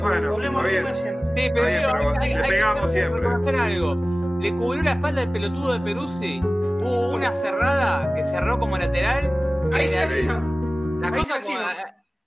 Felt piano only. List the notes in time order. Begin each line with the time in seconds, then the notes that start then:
Already playing: B3 E4
0.02 G#3
0.22 B3
0.41 B2
0.62 B3
1.02 B3
1.43 B3
1.62 G#3
1.82 B3
2.02 B2
2.21 B3
2.63 B3
2.82 E4
3.03 B3
3.23 F3
3.43 C4
3.62 F3
3.83 C4
4.02 F3
4.22 C4
4.43 F3
4.63 C4
4.83 F3
5.03 C4
5.23 F3
5.43 C4
5.62 F3
5.82 C4
6.03 F3
6.22 C4
6.42 F#4
6.62 C#4
6.82 F5
7.01 C#4
7.22 F4
7.42 C#4
7.63 A#3
7.82 C#4
8.03 C#3
8.23 C#4
8.43 F4
8.62 C#4
8.82 F4
9.02 C#4
9.22 F#3
9.42 C#4
9.62 D#3
9.82 A#3
10.02 D#4
10.22 A#3
10.42 D#4
10.62 A#3
10.83 D#3
11.03 A#3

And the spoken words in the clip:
Bueno, Hablemos lo mismo de siempre. Sí, pero, bien, digo, pero hay, hay- le hay que pegamos siempre. reconocer algo. Le cubrió la espalda del pelotudo de Peruzzi. Hubo Bueno. una cerrada que cerró como lateral. Ahí se la- las ahí cosas se como- lastima.